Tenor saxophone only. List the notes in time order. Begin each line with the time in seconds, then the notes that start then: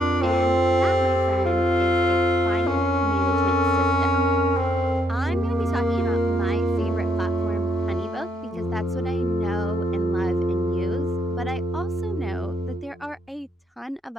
Already playing: D4
0.22 C4
1.45 F4
2.67 C#4
4.57 C4
5.25 A#3
6.78 A3
8.52 F3